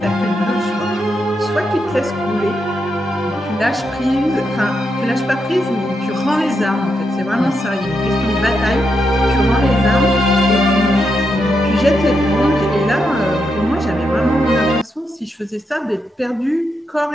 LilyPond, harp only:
\new Staff \with { instrumentName = "Harp" } { \time 4/4 \key c \minor \tempo 4 = 66 <aes, c' c''>16 aes16 c'16 f'16 c''16 f'16 c'16 aes16 g,16 d16 d'16 g'16 b'16 g'16 d'16 d16 | c16 g16 ees'16 g'16 c''16 g'16 ees'16 g16 c16 ees'16 g16 g'16 c''16 g'16 ees'16 g16 | c16 g16 ees'16 g'16 c''16 g'16 ees'16 g16 c16 ees'16 g16 g'16 c''16 g'16 ees'16 g16 | d16 d'16 f'16 g'16 b'16 g'16 f'16 d'16 ees16 c'16 ees'16 g'16 ees'16 g'16 ees'16 c'16 | }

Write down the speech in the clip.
n'as que deux choix. Soit tu te laisses couler et tu lâches prise, enfin, tu lâches pas prise, mais tu rends les armes en fait. C'est vraiment Mm. ça. Il y a une question de bataille. Tu rends les armes et tu, tu jettes l'éponge. Et là, euh, pour moi, j'avais vraiment l'impression, si je faisais ça, d'être perdu corps